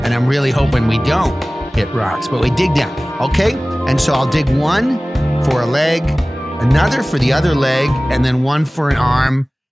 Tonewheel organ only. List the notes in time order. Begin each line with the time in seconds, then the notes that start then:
Already playing: G3 D4 F4 A#4
0.37 G3 D4 F4 A#4
0.72 D#3 D4 F4 G4
1.74 D#3 D4 F4 G4
3.45 F3 C4 D#4 A4
3.78 F3 C4 D#4 A4
4.47 F3 C4 D#4 A4
4.80 F3 C4 D#4 A4
5.83 F3 C4 D#4 A4
6.17 E3 A#3 D4 G4
7.20 E3 A#3 D4 G4
8.89 G3 D4 F4 A#4
9.24 G3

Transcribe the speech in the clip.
and I'm really hoping we don't hit rocks, but we dig down. Okay. And so I'll dig one for a leg, another for the other leg, and then one for an arm